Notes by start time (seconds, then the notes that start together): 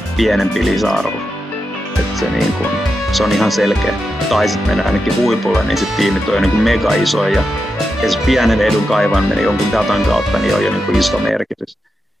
Already playing: F2 C3 F3 G3 A3 C4 G4
0.05 E2 C5, closed hi-hat
0.15 G2 D3 G3 B3 D4 B4, kick, closed hi-hat
0.38 G3 B3 D4 D5, closed hi-hat
0.50 G3 D5, closed hi-hat
0.60 D3 G3 B3 D4 E4 E5, kick, snare, closed hi-hat
0.72 G3 F#4 B4
0.83 G2 D3 G3 B3 D4, closed hi-hat
0.95 C#5, closed hi-hat
1.05 D3 G3 B3 D4 B4
1.19 C#5
1.27 G2 D3 G3 B3 D4 B4
1.49 D3 G3 B3 D4 A4
1.63 B4
1.72 G3 B3 D4 E4 C#5
1.85 F#4 D5
1.95 G2 D3 G3 B3 D4 G4, kick, crash
2.19 F#4 A4, crash
2.29 D2
2.40 F#4 B4, snare, crash
2.52 F#2
2.63 D3 G3 B3 D4 C#5 D5, crash
2.74 G2 B4
2.85 B4 C#5, kick, crash
2.97 C#5
3.08 G2 D3 G3 B3 D4 D5, kick, crash
3.30 G3 E5, snare, crash
3.42 B4
3.52 G3 A4 B4, crash
3.63 B4
3.74 G2 D3 G3 B3 D4 G4 B4, kick, crash
3.86 D5
3.97 F#4 B4, crash
4.10 D2
4.20 E5, snare, crash
4.31 F#2 G4 D5
4.42 D3 G3 B3 D4 F#5, crash
4.53 G2 B4
4.65 G4 D5, kick, crash
4.76 E5
4.86 G2 D3 G3 B3 D4 C#5, kick, crash
4.98 D5
5.09 G3 D5, snare, crash
5.22 B4
5.32 G3 D5, crash
5.54 D2 D3 F3 A3 D4 G4, kick, crash
5.76 A4, crash
5.89 A1
5.99 B4, snare, crash
6.11 C#2
6.21 D3 F3 A3 D4 C#5, crash
6.33 D2 B4
6.44 B4, kick, crash
6.56 C#5
6.66 D2 D3 F3 A3 D4 D5, kick, crash
6.87 D3 A4 E5, snare, crash
7.00 B4
7.11 D3 A4, crash
7.23 B4
7.30 D3 F3 A4 B4, kick
7.34 D2 A3 D4, crash
7.46 D5
7.56 B4, crash
7.69 A1
7.75 C#5 E5
7.79 snare, crash
7.89 C#2 D5
7.97 D5 F5
8.01 D3 F3 A3 D4, crash
8.12 D2 B4
8.19 B4 D5
8.24 kick, crash
8.35 E5
8.45 D2 D3 F3 A3 D4 C#5, kick, crash
8.57 D5
8.66 D3 A4 D5, crash
8.70 snare
8.79 B4
8.91 D3 C#5, crash
9.13 G1 D3 G3 B3 D4 G4, kick, crash
9.36 F#4 A4, crash
9.47 D2
9.58 B4, snare, crash
9.70 F#1
9.81 D3 G3 B3 D4 C#5 D5, crash
9.93 G1 B4
10.04 B4 C#5, kick, crash
10.16 C#5
10.26 G1 D3 G3 B3 D4 D5, kick, crash
10.48 G2 E5, snare, crash
10.61 B4
10.71 G2 A4 B4, crash
10.84 B4
10.94 G1 D3 G3 B3 D4 B4 D5, kick, crash
11.05 D5
11.16 B4 D5, crash